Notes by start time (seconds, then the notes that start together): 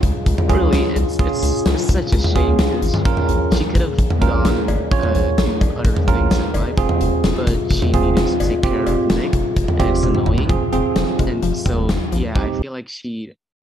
Already playing: C#3 G#3 F4
0.03 C#2, kick, closed hi-hat
0.26 C#2, kick, closed hi-hat
0.38 mid tom
0.49 C#2 C#4 F4 G#4, kick, closed hi-hat
0.61 C#2
0.73 C#2, snare, closed hi-hat
0.96 C2, closed hi-hat
1.19 C#2 G#3 C#4 F4 G#4, kick, closed hi-hat
1.42 C#2, closed hi-hat
1.66 C#2, snare, closed hi-hat
1.89 C#2, kick, closed hi-hat
2.12 C#2, kick, closed hi-hat
2.24 mid tom
2.35 C#2 C#4 F4 G#4, kick, closed hi-hat
2.47 C#2
2.59 C#2, snare, closed hi-hat
2.82 G#1, closed hi-hat
2.94 mid tom
3.05 A#1 A#3 C#4 F4 G#4 A#4, kick, closed hi-hat
3.17 mid tom
3.29 A#1, closed hi-hat
3.52 A#1, snare, closed hi-hat
3.75 A#1, kick, closed hi-hat
3.98 A#1, kick, closed hi-hat
4.10 mid tom
4.21 A#1 C#4 F4 A#4, kick, closed hi-hat
4.33 A#1
4.45 A#1, snare, closed hi-hat
4.68 G#1, closed hi-hat, cowbell
4.91 A#1 C#4 F4 C#5, kick, closed hi-hat
5.03 mid tom
5.15 A#1, closed hi-hat
5.38 A#1, snare, closed hi-hat
5.61 A#1, kick, closed hi-hat, cowbell
5.85 A#1, kick, closed hi-hat
5.96 mid tom
6.08 A#1 C#4 F4 A#4, kick, closed hi-hat
6.19 A#1
6.31 A#1, snare, closed hi-hat
6.54 G1, closed hi-hat, cowbell
6.77 F1 C3 G#3 C4 F4 G#4, kick, closed hi-hat
6.89 mid tom
7.01 F1, closed hi-hat
7.24 F1, snare, closed hi-hat
7.47 F1, kick, closed hi-hat
7.70 F1, kick, closed hi-hat
7.82 mid tom
7.93 F1 C4 F4 G#4, kick, closed hi-hat
8.05 F1
8.17 F1, snare, closed hi-hat
8.40 G1, closed hi-hat, cowbell
8.63 F1 C4 F4 G4, kick, closed hi-hat
8.87 F1, closed hi-hat, cowbell
9.10 F1, snare, closed hi-hat
9.33 F1, kick, closed hi-hat
9.56 F1, kick, closed hi-hat
9.68 mid tom
9.80 F1 C4 F4 G4, kick, closed hi-hat, cowbell
9.91 F1
10.03 F1, high tom
10.15 mid tom
10.26 G1, mid tom
10.38 floor tom
10.49 F1 C3 F3 G#3 C4 F4 G#4, kick, closed hi-hat
10.73 F1 C4 F4 G#4, closed hi-hat
10.96 F1 F3, snare, closed hi-hat
11.19 F1 G#3, kick, closed hi-hat
11.42 F1 F3, closed hi-hat
11.66 F1 C4, kick, closed hi-hat, mid tom
11.77 F1
11.89 F1 F3, snare, closed hi-hat
12.12 A#1 F3, closed hi-hat
12.35 C2 C4 D#4 G4, kick
12.59 C2